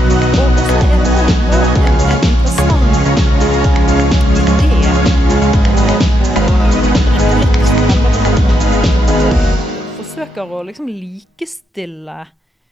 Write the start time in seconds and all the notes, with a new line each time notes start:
Already playing: B2 D#3 F#3 B3 D#4 F#4
0.10 B1 B3 D#4 F#4 D#5 F#5, open hi-hat, cabasa
0.22 finger snap, cabasa
0.33 kick, snare, ride, cabasa
0.57 open hi-hat, cabasa
0.69 B1 B3 D#4 F#4 D#5 G#5, finger snap, cabasa
0.81 kick, ride, cabasa
0.93 B1 B3 D#4 F#4 D#5 F#5
1.05 B1 B3 D#4 F#4 D#5 G#5, open hi-hat, cabasa
1.17 cabasa
1.28 kick, snare, ride, cabasa
1.51 B1 F#3 B3 D#4 F#4 D#5 G#5, open hi-hat, cabasa
1.64 cabasa
1.74 C#2 C#3 F3 G#3 C#4 F4 G#4 C#5 F5, kick, ride, cabasa
1.87 finger snap
1.99 C#2 G#3 C#4 F4 C#5 F5, open hi-hat, cabasa
2.11 finger snap, cabasa
2.22 kick, snare, ride, cabasa
2.46 open hi-hat, cabasa
2.58 C#2 G#3 C#4 F4 C#5 G#5, finger snap, cabasa
2.70 kick, ride, cabasa
2.82 C#2 G#3 C#4 F4 C#5 F5
2.93 open hi-hat, cabasa
3.05 C#2 G#3 C#4 F4 C#5 A#5, cabasa
3.17 C#2 G#3 C#4 F4 C#5 A#5, kick, snare, ride, cabasa
3.40 C#3 G#3 C#4 F4 G#4, open hi-hat, cabasa
3.53 cabasa
3.63 C#3 G#3 C#4 F4 G#4, kick, ride, cabasa
3.76 finger snap
3.88 C#2 G#3 C#4 F4 C#5 F5, open hi-hat, cabasa
4.00 finger snap, cabasa
4.11 kick, snare, ride, cabasa
4.35 open hi-hat, cabasa
4.47 C#2 G#3 C#4 F4 C#5 G#5, finger snap, cabasa
4.59 kick, ride, cabasa
4.71 C#2 G#3 C#4 F4 C#5 F5
4.82 C#2 G#3 C#4 F4 C#5 F5, open hi-hat, cabasa
4.95 cabasa
5.06 kick, snare, ride, cabasa
5.29 G#2 G#3 C#4 F4 G#4, open hi-hat, cabasa
5.41 C#2 G#3 C#4 F4 C#5 F5, cabasa
5.52 G#1 G#2 D#3 G#3 B3 D#4 G#4 B4 D#5, kick, ride, cabasa
5.65 finger snap
5.77 G#1 G#3 B3 D#4 B4 D#5, open hi-hat, cabasa
5.89 finger snap, cabasa
6.00 kick, snare, ride, cabasa
6.24 open hi-hat, cabasa
6.36 G#1 G#3 B3 D#4 B4 F5, finger snap, cabasa
6.48 kick, ride, cabasa
6.60 G#1 G#3 B3 D#4 B4 D#5
6.71 open hi-hat, cabasa
6.83 G#1 G#3 B3 D#4 B4 F#5, cabasa
6.95 G#1 G#3 B3 D#4 B4, kick, snare, ride, cabasa
7.18 G#2 G#3 B3 D#4 G#4, open hi-hat, cabasa
7.31 cabasa
7.41 G#2 G#3 B3 D#4 G#4, kick, ride, cabasa
7.54 finger snap
7.66 G#1 G#3 B3 D#4 B4 D#5, open hi-hat, cabasa
7.78 finger snap, cabasa
7.89 kick, snare, ride, cabasa
8.13 open hi-hat, cabasa
8.25 G#1 G#3 B3 D#4 B4 F5, finger snap, cabasa
8.37 kick, ride, cabasa
8.48 G#1 G#3 B3 D#4 B4 D#5, snare
8.60 G#1 G#3 B3 D#4 B4 F5, open hi-hat, cabasa
8.72 cabasa
8.84 kick, snare, ride, cabasa
9.07 G#1 G#3 B3 D#4 G#4 B4 F5, open hi-hat, cabasa
9.20 cabasa
9.29 D#2 D#3 F#3 A#3 D#4 F#4 D#5 F#5 A#5, kick, floor tom, crash